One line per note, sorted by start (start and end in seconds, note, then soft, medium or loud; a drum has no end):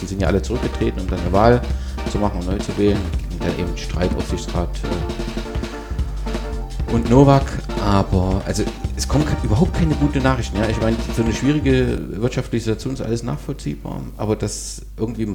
0.09 closed hi-hat medium
0.19 0.26 C2 loud
0.27 0.79 C2 loud
0.27 kick loud
0.27 closed hi-hat medium
0.36 closed hi-hat soft
0.45 closed hi-hat medium
0.45 open hi-hat medium
0.55 0.63 D#4 medium
0.55 0.63 G4 medium
0.55 0.63 A#4 medium
0.55 0.63 D5 loud
0.55 snare soft
0.63 snare loud
0.63 closed hi-hat medium
0.72 0.86 D#4 medium
0.72 0.86 G4 medium
0.72 0.86 A#4 medium
0.72 0.86 D5 loud
0.72 closed hi-hat soft
0.81 1.18 A#1 loud
0.81 closed hi-hat medium
0.99 closed hi-hat loud
0.99 closed hi-hat medium
1.08 kick loud
1.08 closed hi-hat soft
1.16 1.33 D#2 medium
1.16 1.26 D#4 medium
1.16 1.26 G4 medium
1.16 1.26 A#4 medium
1.16 1.26 D5 medium
1.16 snare medium
1.16 closed hi-hat medium
1.26 kick medium
1.34 2.22 C2 loud
1.34 snare loud
1.34 closed hi-hat medium
1.44 1.52 D#4 medium
1.44 1.52 G4 medium
1.44 1.52 A#4 medium
1.44 1.52 D5 loud
1.44 kick loud
1.52 closed hi-hat medium
1.62 snare soft
1.70 kick loud
1.70 closed hi-hat medium
1.88 closed hi-hat medium
1.97 2.06 D#4 medium
1.97 2.06 G4 medium
1.97 2.06 A#4 medium
1.97 2.06 D5 loud
1.97 snare soft
1.97 closed hi-hat soft
2.06 snare loud
2.06 closed hi-hat medium
2.06 open hi-hat medium
2.15 2.29 D#4 medium
2.15 2.29 G4 medium
2.15 2.29 A#4 medium
2.15 2.29 D5 loud
2.15 kick loud
2.15 closed hi-hat medium
2.23 2.58 A#1 medium
2.23 closed hi-hat medium
2.23 closed hi-hat soft
2.33 open hi-hat medium
2.41 closed hi-hat medium
2.51 kick medium
2.51 closed hi-hat soft
2.59 snare loud
2.59 closed hi-hat medium
2.59 open hi-hat medium
2.69 snare loud
2.69 closed hi-hat medium
2.77 snare loud
2.77 closed hi-hat medium
2.87 2.94 C2 medium
2.87 2.95 D#4 medium
2.87 2.95 G4 medium
2.87 2.95 A#4 medium
2.87 2.95 D5 loud
2.87 snare soft
2.95 3.11 D#2 loud
2.95 snare loud
2.95 closed hi-hat medium
3.05 snare loud
3.05 closed hi-hat medium
3.05 closed hi-hat soft
3.12 3.66 G1 loud
3.12 11.98 G5 loud
3.12 kick loud
3.12 closed hi-hat loud
3.12 closed hi-hat medium
3.23 closed hi-hat soft
3.30 closed hi-hat medium
3.30 open hi-hat medium
3.40 3.48 A#3 medium
3.40 3.48 D4 medium
3.40 3.48 F4 medium
3.40 3.48 A4 loud
3.40 snare soft
3.48 snare loud
3.48 closed hi-hat medium
3.58 3.72 A#3 medium
3.58 3.72 D4 medium
3.58 3.72 F4 medium
3.58 3.72 A4 loud
3.58 closed hi-hat soft
3.67 4.04 F1 medium
3.67 closed hi-hat medium
3.83 closed hi-hat loud
3.83 closed hi-hat medium
3.94 kick medium
3.94 closed hi-hat soft
4.02 4.19 A#1 loud
4.02 4.12 A#3 medium
4.02 4.12 D4 medium
4.02 4.12 F4 medium
4.02 4.12 A4 medium
4.02 snare medium
4.02 closed hi-hat medium
4.12 kick medium
4.20 5.08 G1 medium
4.20 snare loud
4.20 closed hi-hat medium
4.29 4.38 A#3 medium
4.29 4.38 D4 medium
4.29 4.38 F4 medium
4.29 4.38 A4 loud
4.29 kick medium
4.37 closed hi-hat medium
4.48 snare medium
4.56 kick loud
4.56 closed hi-hat medium
4.74 closed hi-hat medium
4.83 4.91 A#3 medium
4.83 4.91 D4 medium
4.83 4.91 F4 medium
4.83 4.91 A4 loud
4.83 snare soft
4.91 snare loud
4.91 closed hi-hat medium
4.91 closed hi-hat loud
5.01 5.15 A#3 medium
5.01 5.15 D4 medium
5.01 5.15 F4 medium
5.01 5.15 A4 loud
5.01 kick medium
5.09 5.44 F1 medium
5.09 snare loud
5.09 closed hi-hat medium
5.19 snare loud
5.19 closed hi-hat medium
5.27 snare loud
5.27 closed hi-hat medium
5.37 snare loud
5.37 snare medium
5.37 closed hi-hat medium
5.45 5.54 A#3 medium
5.45 5.54 D4 medium
5.45 5.54 F4 medium
5.45 5.54 A4 loud
5.45 closed hi-hat medium
5.55 kick medium
5.55 snare loud
5.63 snare loud
5.63 closed hi-hat medium
5.72 5.81 A#3 medium
5.72 5.81 D4 medium
5.72 5.81 F4 medium
5.72 5.81 A4 loud
5.81 closed hi-hat medium
5.90 5.98 G1 loud
5.98 6.51 G1 loud
5.98 kick loud
5.98 closed hi-hat medium
6.07 closed hi-hat soft
6.17 closed hi-hat medium
6.17 open hi-hat medium
6.26 6.34 A#3 loud
6.26 6.34 D4 medium
6.26 6.34 F4 medium
6.26 6.34 A4 loud
6.26 snare soft
6.33 snare loud
6.33 closed hi-hat medium
6.43 6.57 A#3 medium
6.43 6.57 D4 medium
6.43 6.57 F4 medium
6.43 6.57 A4 loud
6.43 closed hi-hat soft
6.52 6.89 F1 medium
6.52 closed hi-hat medium
6.70 closed hi-hat medium
6.80 kick medium
6.80 closed hi-hat soft
6.88 7.04 A#1 loud
6.88 6.97 A#3 medium
6.88 6.97 D4 medium
6.88 6.97 F4 medium
6.88 6.97 A4 medium
6.88 snare medium
6.88 closed hi-hat medium
6.97 kick loud
7.05 7.94 G1 medium
7.05 snare loud
7.05 closed hi-hat medium
7.05 closed hi-hat loud
7.15 7.23 A#3 medium
7.15 7.23 D4 medium
7.15 7.23 F4 medium
7.15 7.23 A4 loud
7.15 kick medium
7.23 closed hi-hat medium
7.33 snare medium
7.41 kick loud
7.41 closed hi-hat medium
7.59 closed hi-hat medium
7.69 7.77 A#3 medium
7.69 7.77 D4 medium
7.69 7.77 F4 medium
7.69 7.77 A4 loud
7.69 snare soft
7.77 snare loud
7.77 closed hi-hat medium
7.87 8.00 A#3 loud
7.87 8.00 D4 medium
7.87 8.00 F4 medium
7.87 8.00 A4 loud
7.87 kick medium
7.95 8.33 F1 loud
7.95 closed hi-hat medium
8.13 kick medium
8.13 closed hi-hat medium
8.22 snare medium
8.22 closed hi-hat soft
8.30 8.66 G1 loud
8.30 kick medium
8.30 closed hi-hat medium
8.40 snare loud
8.40 closed hi-hat soft
8.49 closed hi-hat medium
8.58 snare soft
8.66 snare loud
8.66 closed hi-hat medium
8.76 closed hi-hat soft
8.84 9.37 C2 loud
8.84 kick loud
8.84 closed hi-hat medium
8.94 closed hi-hat soft
9.02 closed hi-hat medium
9.02 open hi-hat medium
9.12 9.20 D#4 loud
9.12 9.20 G4 medium
9.12 9.20 A#4 medium
9.12 9.20 D5 loud
9.12 snare soft
9.20 snare loud
9.20 closed hi-hat medium
9.30 9.43 D#4 medium
9.30 9.43 G4 medium
9.30 9.43 A#4 medium
9.30 9.43 D5 loud
9.30 closed hi-hat soft
9.38 9.75 A#1 medium
9.38 closed hi-hat medium
9.56 closed hi-hat loud
9.56 closed hi-hat medium
9.65 kick medium
9.65 closed hi-hat soft
9.74 9.90 D#2 loud
9.74 9.83 D#4 medium
9.74 9.83 G4 medium
9.74 9.83 A#4 medium
9.74 9.83 D5 medium
9.74 snare medium
9.74 closed hi-hat medium
9.83 kick loud
9.91 10.80 C2 loud
9.91 snare loud
9.91 closed hi-hat medium
10.01 10.09 D#4 medium
10.01 10.09 G4 medium
10.01 10.09 A#4 medium
10.01 10.09 D5 loud
10.01 kick medium
10.10 closed hi-hat medium
10.19 snare medium
10.27 kick loud
10.27 closed hi-hat medium
10.45 closed hi-hat medium
10.55 10.63 D#4 loud
10.55 10.63 G4 medium
10.55 10.63 A#4 medium
10.55 10.63 D5 loud
10.55 snare soft
10.63 snare loud
10.63 closed hi-hat medium
10.63 closed hi-hat loud
10.73 10.86 D#4 medium
10.73 10.86 G4 medium
10.73 10.86 A#4 medium
10.73 10.86 D5 loud
10.73 kick loud
10.81 11.15 A#1 medium
10.81 snare loud
10.81 closed hi-hat medium
10.90 snare medium
10.90 closed hi-hat medium
10.99 snare loud
10.99 closed hi-hat medium
11.07 snare medium
11.07 snare loud
11.07 closed hi-hat medium
11.16 11.26 D#4 medium
11.16 11.26 G4 medium
11.16 11.26 A#4 medium
11.16 11.26 D5 medium
11.16 closed hi-hat medium
11.26 kick loud
11.26 snare loud
11.34 snare loud
11.34 closed hi-hat medium
11.44 11.52 D#4 medium
11.44 11.52 G4 medium
11.44 11.52 A#4 medium
11.44 11.52 D5 loud
11.52 closed hi-hat medium
11.62 11.69 C2 loud
11.70 11.98 C2 loud
11.70 kick loud
11.70 closed hi-hat medium
11.70 closed hi-hat loud
11.79 closed hi-hat soft
11.87 closed hi-hat medium
11.87 open hi-hat medium